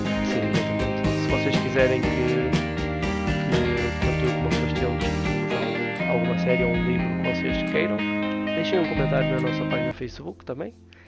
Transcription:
<<
  \new Staff \with { instrumentName = "Steel-string acoustic guitar" } { \time 4/4 \key ees \major \tempo 4 = 121 <aes c' ees' g'>8 <c' ees' g'>8 <aes c' ees' g'>8 <c' ees' g'>8 <aes c' ees' g'>8 <c' ees' g'>8 <aes c' ees' g'>8 <c' ees' g'>8 | <ees bes d' g'>8 <bes d' g'>8 <ees bes d' g'>8 <bes d' g'>8 <ees bes d' g'>8 <bes d' g'>8 <ees bes d' g'>8 <bes d' g'>8 | <ees bes d' g'>8 <bes d' g'>8 <ees bes d' g'>8 <bes d' g'>8 <ees bes d' g'>8 <bes d' g'>8 <ees bes d' g'>8 <bes d' g'>8 | r1 |
r1 | }
  \new Staff \with { instrumentName = "Clean electric guitar" } { \time 4/4 \key ees \major <aes, ees'>8 bes16 c'16 ees'8 c'8 ees8 ees'8 c'8 ees'8 | <ees d'>8 bes8 d'8 bes8 g8 d'8 aes16 bes16 d'8 | <ees d'>8 bes8 d'8 bes8 g8 d'8 aes16 bes16 d'8 | <f, ees'>8 aes8 ees'8 aes8 c8 ees'8 aes8 aes,8 |
<aes, ees'>8 c'8 ees'8 bes16 c'16 ees8 ees'8 c'8 ees'8 | }
  \new Staff \with { instrumentName = "Fingered electric bass" } { \clef bass \time 4/4 \key ees \major aes,,8 r16 aes,,16 aes,,8 aes,,8 aes,,8 aes,8 aes,,8 aes,,8 | ees,8 r16 ees,16 ees,8 ees,8 ees,8 ees8 ees,8 ees,8 | ees,8 r16 ees,16 ees,8 ees,8 ees,8 ees8 r4 | r1 |
r1 | }
  \new DrumStaff \with { instrumentName = "Drums" } \drummode { \time 4/4 <hho hhp>8 <hho hhp>8 <hho hhp sn>8 <hho hhp bd>8 <hho hhp bd>8 <hho hhp bd sn>8 <hho hhp sn>8 <hho hhp bd>8 | <hho hhp bd>8 <hho hhp>8 <hho hhp sn>8 <hho hhp bd>8 <hho hhp bd>8 <hho hhp bd sn>8 <hho hhp sn>8 <hho hhp>8 | <hho hhp bd>8 <hho hhp>8 <hho hhp sn>8 <hho hhp bd>8 <hho hhp bd>8 <hho hhp bd>8 r4 | r4 r4 r4 r4 |
r4 r4 r4 r4 | }
>>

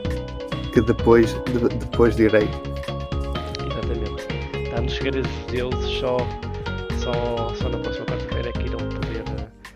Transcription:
<<
  \new Staff \with { instrumentName = "Clean electric guitar" } { \time 4/4 \key des \major \tempo 4 = 127 ces''4 des''4 ces''4. r8 | ees''8. des''4~ des''16 des''4 ees''8. des''16~ | des''8. c''16 bes'8 aes'2 r8 | aes'2 bes'8. bes'8. aes'8 |
bes'8 ces''4 c''4. r4 | }
  \new Staff \with { instrumentName = "Synth arpeggio sound" } { \time 4/4 \key des \major ees16 ees'16 ces''16 des''16 ees'16 ces''16 des''16 des''16 ees16 ees'16 ces''16 des''16 ees'16 ces''16 ees'16 ces'16 | f16 f'16 aes'16 des''16 f'16 aes'16 des''16 des''16 f16 f'16 aes'16 des''16 f'16 aes'16 f'16 aes16 | f16 f'16 aes'16 des''16 f'16 aes'16 des''16 des''16 f16 f'16 aes'16 des''16 f'16 aes'16 f'16 aes16 | ges16 ges'16 aes'16 bes'16 ges'16 aes'16 bes'16 bes'16 ges16 ges'16 aes'16 bes'16 ges'16 aes'16 ges'16 aes16 |
ees16 ees'16 ces''16 des''16 ees'16 ces''16 des''16 des''16 aes16 aes'16 bes'16 c''16 aes'16 bes'16 aes'16 bes16 | }
  \new Staff \with { instrumentName = "Tine electric piano" } { \time 4/4 \key des \major <des' ees' ces''>4. r4 <des' ees' ces''>4 r8 | <des' f' aes'>4. r4 <des' f' aes'>4 r8 | <des' f' aes'>4. r4 <des' f' bes'>4 r8 | <bes ges' aes'>4. r4 <bes ges' aes'>4 r8 |
<des' ees' ces''>4. r8 <c' aes' bes'>8 <c' aes' bes'>4 r8 | }
  \new Staff \with { instrumentName = "FM bass" } { \clef bass \time 4/4 \key des \major ces,4 ces,8 ces,8 ces,8 ces,8 des,8 ces,8 | des,4 des,8 des,8 des,8 des,8 ees,8 c,8 | des,4 des,8 des,8 des,8 des,8 ees,8 f,,8 | ges,,4 ges,,8 ges,,8 ges,,8 ges,,8 aes,,8 aes,,8 |
ces,4 ces,8 ces,8 aes,,8 aes,,8 bes,,8 c,8 | }
  \new DrumStaff \with { instrumentName = "Drums" } \drummode { \time 4/4 <hh bd>16 hh16 hh16 hh16 <hh sn>16 hh16 <hh bd>16 hh16 <hh bd>16 hh16 hh16 hh16 <hh sn>16 hh16 hh16 hh16 | <hh bd>16 hh16 hh16 hh16 <hh sn>16 hh16 hh16 hh16 hh16 hh16 <hh bd>16 hh16 <hh sn>16 hh16 hh16 hh16 | <hh bd>16 hh16 hh16 hh16 <hh sn>16 hh16 hh16 hh16 <hh bd>16 hh16 hh16 hh16 <hh sn>16 hh16 hh16 hh16 | <hh bd>16 hh16 hh16 hh16 <hh sn>16 hh16 hh16 hh16 hh16 hh16 <hh bd>16 hh16 <hh sn>16 hh16 hh16 hh16 |
<hh bd>16 hh16 hh16 hh16 <hh sn>16 hh16 <hh bd>16 hh16 <hh bd>16 hh16 hh16 hh16 <hh sn>16 hh16 hh16 hh16 | }
>>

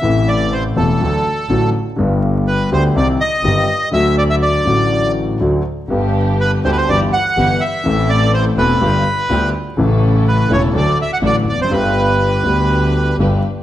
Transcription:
<<
  \new Staff \with { instrumentName = "Bandoneon" } { \time 4/4 \key g \major \tempo 4 = 123 e''8 d''8 c''8 a'2 r8 | r4 b'8 c''8 d''8 ees''4. | e''8 d''16 e''16 d''4. r4. | r4 b'8 c''32 b'32 c''16 d''8 fis''4 e''8~ |
e''8 d''8 c''8 b'2 r8 | r4 b'8 cis''8 d''8 e''16 fis''16 d''8 d''16 c''16 | b'2. r4 | }
  \new Staff \with { instrumentName = "String section" } { \time 4/4 \key g \major r1 | r1 | r1 | <b d' g'>4. <b d' g'>8 <b e' g'>8 r8 <b e' g'>8 r8 |
<c' e' a'>4. <c' e' a'>8 <b f' g'>8 r8 <b f' g'>8 r8 | <cis' e' a'>4. <cis' e' a'>8 <d' fis' a'>8 r8 <d' fis' a'>8 r8 | <d' g' b'>4. <d' g' b'>4. <d' g' b'>8 r8 | }
  \new Staff \with { instrumentName = "Grand piano" } { \clef bass \time 4/4 \key g \major <a,, a, c e a e'>4. <e,, e, c e a e'>8 <d, d fis a fis'>8 r8 <a,, a, d fis a fis'>8 r8 | <g,, g, d g b g'>4. <d, d g b g'>8 <c, c ees g c' g'>8 r8 <g,, g, ees g c' g'>8 r8 | <d, d fis a fis'>4. <a,, a, d fis a fis'>4. <d, d fis a fis'>8 r8 | <g,, g, d g b g'>4. <d, d g b g'>8 <g,, g, e g b g'>8 r8 <g,, g, e g b g'>8 r8 |
<a,, a, e a c' a'>4. <e,, e, e a c' a'>8 <g,, g, d g b f'>8 r8 <d, d g b f'>8 r8 | <a,, a, cis e a e'>4. <e,, e, cis e a e'>8 <d, d fis a fis'>8 r8 <a,, a, d fis a fis'>8 r32 e,32 f,32 fis,32 | <g,, g, d g b g'>4. <d, d g b g'>4. <g,, g, d g b g'>8 r8 | }
  \new Staff \with { instrumentName = "Double bass" } { \clef bass \time 4/4 \key g \major a,,4. e,,8 d,8 r8 a,,8 r8 | g,,4. d,8 c,8 r8 g,,8 r8 | d,4. a,,4. d,8 r8 | g,,4. d,8 g,,8 r8 g,,8 r8 |
a,,4. e,,8 g,,8 r8 d,8 r8 | a,,4. e,,8 d,8 r8 a,,8 f,,8 | g,,4. d,4. g,,8 r8 | }
>>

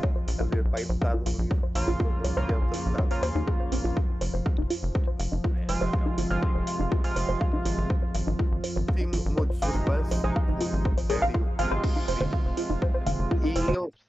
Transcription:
<<
  \new Staff \with { instrumentName = "Synth arpeggio sound" } { \time 4/4 \key f \minor \tempo 4 = 122 des''16 c''16 f''16 f'16 f'16 r16 des''16 c''16 f''16 f'16 f'16 r16 des''16 c''16 f''16 f'16 | f'16 r16 des''16 c''16 f''16 f'16 f'16 r16 des''16 c''16 c''16 ees'16 aes'16 r16 c'16 f'16 | f'16 r16 c''16 c''16 f''16 ees'16 f'16 r16 c''16 c''16 f''16 ees'16 f'16 r16 c''16 c''16 | f''16 ees'16 f'16 r16 c''16 c''16 f''16 ees'16 f'16 r16 c''16 c''16 f''16 ees'16 f'16 r16 |
c''16 c''16 f''16 ees'16 f'16 r16 c''16 c''16 f''16 ees'16 f'16 r16 c''16 c''16 f''16 ees'16 | f'16 r16 c''16 c''16 f''16 ees'16 f'16 r16 c''16 c''16 aes'16 f''16 f'16 r16 f''16 c''16 | f'16 ees'16 c''16 c''16 f''16 r16 f'16 ees'16 c''16 c''16 f''16 r16 f'16 ees'16 c''16 c''16 | }
  \new Staff \with { instrumentName = "Analog polysynth" } { \clef bass \time 4/4 \key f \minor r2. r8 <des bes f'>8~ | <des bes f'>8. <des bes f'>4. <des bes f'>4.~ <des bes f'>16 | r2. r8 <c aes f'>8~ | <c aes f'>8. <c aes f'>4. <c aes f'>4.~ <c aes f'>16 |
r2. r8 <c aes ees'>8~ | <c aes ees'>8. <c aes ees'>4. r16 <c aes ees'>16 r8. <c aes f'>8~ | <c aes f'>2.~ <c aes f'>8 <c aes f'>8 | }
  \new Staff \with { instrumentName = "Synth drone" } { \clef bass \time 4/4 \key f \minor <f, f>1~ | <f, f>1~ | <f, f>1~ | <f, f>1~ |
<f, f>1~ | <f, f>1 | <f, f>1 | }
  \new Staff \with { instrumentName = "Analog synth bass" } { \clef bass \time 4/4 \key f \minor r8 bes,,16 bes,,16 r16 bes,,16 r16 bes,,16 r8 bes,,16 bes,,16 r8 bes,,16 bes,,16 | r8 c,16 c,16 r16 bes,,16 r16 bes,,16 r8 ees,16 ees,16 r8 bes,,16 bes,,16 | r8 f,,16 f,,16 r16 f,,16 r16 f,,16 r8 f,,16 f,,16 r8 f,,16 f,,16 | r8 g,,16 g,,16 r16 f,,16 r16 f,,16 r8 f,,16 f,,16 r8 aes,,16 aes,,16 |
r8 aes,,16 aes,,16 r16 aes,,16 r16 aes,,16 r8 aes,,16 aes,,16 r8 aes,,16 aes,,16 | r8 bes,,16 bes,,16 r16 aes,,16 r16 aes,,8. bes,,16 bes,,16 r8 aes,,16 aes,,16 | r8 f,,16 f,,16 r16 f,,16 r16 f,,16 r8 f,,16 f,,16 r8 f,,16 f,,16 | }
  \new DrumStaff \with { instrumentName = "Drums" } \drummode { \time 4/4 bd8 hho8 bd8 hho8 bd8 hho8 bd8 hho8 | bd8 hho8 bd8 hho8 bd16 hho16 hho8 bd8 hho8 | bd8 hho8 bd8 hho8 bd8 hho8 bd8 hho8 | bd8 hho8 bd8 hho8 bd16 hho16 hho8 bd8 hho8 |
bd8 hho8 bd8 hho8 bd8 hho8 bd8 hho8 | bd8 hho8 bd8 hho8 bd16 hho16 hho8 bd8 hho8 | <cymc bd>8 hho16 cgl16 bd8 hho8 bd8 <cgl hho>8 bd8 hho16 cgl16 | }
>>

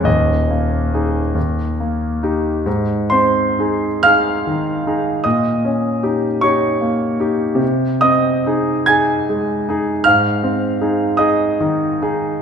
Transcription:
\new Staff \with { instrumentName = "Grand piano" } { \time 6/8 \key aes \major \tempo 4. = 48 << { ees''2~ ees''8 r8 | r8 <c'' c'''>4 <f'' f'''>4. | <ees'' ees'''>4. <des'' des'''>4. | r8 <ees'' ees'''>4 <aes'' aes'''>4. |
<f'' f'''>4. <ees'' ees'''>4. | } \\ { <ees,, ees,>8 bes8 <ees' aes'>8 ees,8 bes8 <ees' g'>8 | aes,8 c'8 <ees' aes'>8 <ees' aes'>8 ees8 <ees' aes'>8 | bes,8 des'8 <ees' g'>8 <ees' g'>8 bes8 <ees' g'>8 | c8 c'8 <ees' aes'>8 <ees' aes'>8 aes8 <ees' aes'>8 |
aes,8 c'8 <ees' aes'>8 <ees' aes'>8 ees8 <ees' aes'>8 | } >> }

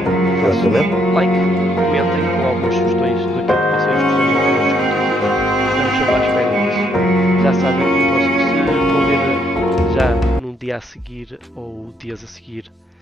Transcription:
<<
  \new Staff \with { instrumentName = "Grand piano" } { \time 4/4 \key ges \lydian \tempo 4 = 70 <ges f' bes'>4 <ges f' bes'>4 <f f' bes'>4 <ges f' bes'>4 | <aes ges' c''>4 <aes ges' bes'>4 <aes ges' c''>4 <aes ges' ees''>4 | <ges f' bes'>4 <ges f' bes'>4 <ges f' bes'>4 <ges f' a' bes'>4 | }
  \new Staff \with { instrumentName = "Grand piano" } { \clef bass \time 4/4 \key ges \lydian <ges, des>1 | <aes, ees>1 | <ges, des>1 | }
  \new Staff \with { instrumentName = "Steel-string acoustic guitar" } { \time 4/4 \key ges \lydian ges16 des'16 f'16 des'16 f'16 bes16 des'16 bes8 des'16 f'16 des'16 f'16 bes16 des'16 bes16 | aes,16 c'16 aes'8 aes'16 aes16 c'16 aes16 aes,16 c'16 aes'16 c'16 aes'16 aes16 c'16 aes16 | ges16 des'16 f'16 des'16 f'16 bes16 des'16 bes16 ges16 des'16 f'16 des'16 f'16 bes16 des'16 bes16 | }
  \new Staff \with { instrumentName = "Cello" } { \time 4/4 \key ges \lydian ges8 bes16 aes16 ges4 f4 r4 | r8 des'4 c'8 c'4. aes8 | ges8 bes16 c'16 des'4 des'4 r4 | }
  \new Staff \with { instrumentName = "String section" } { \clef bass \time 4/4 \key ges \lydian <ges, des aes bes f'>1 | <aes, ees bes ges' c''>1 | <ges, des aes f'>1 | }
  \new DrumStaff \with { instrumentName = "Drums" } \drummode { \time 4/4 r4 r4 r4 r4 | r4 r4 r4 r4 | r4 r4 tommh16 tommh8. r16 toml16 tomfh16 tomfh16 | }
>>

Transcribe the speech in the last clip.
façam Exatamente. like, comentem com algumas sugestões daquilo que vocês gostariam que nós discutíssemos. Estamos sempre à espera disso. Já sabem, no próximo, se estão a ver ah, já num dia a seguir ou dias a seguir